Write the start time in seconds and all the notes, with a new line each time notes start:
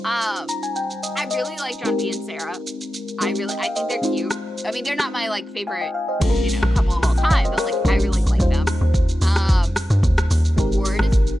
Already playing: G3 C#4 D#4 F4 C5
0.21 shaker
0.36 shaker
0.49 A#5, shaker
0.63 G#5, shaker
0.76 G5, shaker
0.90 shaker
1.03 D#5, shaker
1.17 shaker
1.31 D#5, shaker
1.45 shaker
1.58 shaker
1.72 shaker
1.83 G#3 C4 D#4 G4 A#4, shaker
1.99 shaker
2.12 shaker
2.39 shaker
2.54 shaker
2.67 shaker
2.81 shaker
2.94 shaker
3.08 shaker
3.21 G#3 C4 D#4 G4 A#4, shaker
3.35 shaker
3.49 D#5 G5, shaker
3.63 F5, shaker
3.76 C5 D#5, shaker
3.90 G#4 C5, shaker
4.02 G#3 C4 D#4 F4 C5, shaker
4.17 shaker
4.30 cross-stick, shaker
4.58 shaker
4.72 shaker
4.85 shaker
4.99 cross-stick, shaker
5.67 F5 G#5
5.81 D#5 G5
5.94 F5
6.08 C5 D#5
6.20 A#1 G#3 C4 C#4 F4 A4, kick, crash, shaker
6.30 A#4
6.36 shaker
6.49 open hi-hat, shaker
6.63 A#1, cross-stick
6.76 kick, shaker
6.90 shaker
7.03 A#1, cross-stick, open hi-hat, shaker
7.17 D#5 G5, shaker
7.30 C#5 F5, kick, shaker
7.45 C5 D#5, shaker
7.58 A#4 C#5, cross-stick, open hi-hat, shaker
7.72 G#4 C5, shaker
7.85 A#1 G#3 C#4 D4 F#4 A#4, kick, shaker
8.00 shaker
8.12 G#1, open hi-hat, shaker
8.27 A#1, shaker
8.38 D#2 G3 C#4 D#4 F4 C5, kick, shaker
8.54 shaker
8.67 cross-stick, open hi-hat, shaker
8.81 D#2
8.94 kick, shaker
9.09 shaker
9.21 D#2, open hi-hat, shaker
9.36 cross-stick, shaker
9.49 F2, kick, shaker
9.63 shaker
9.76 cross-stick, open hi-hat, shaker
9.90 G2, shaker
10.03 D#2, kick, shaker
10.18 cross-stick, shaker
10.31 D#2, open hi-hat, shaker
10.45 shaker
10.56 G#1 G#3 C4 D#4 G4 A#4, kick, shaker
10.72 shaker
10.85 open hi-hat, shaker
10.99 G#1, cross-stick
11.12 kick, shaker
11.27 shaker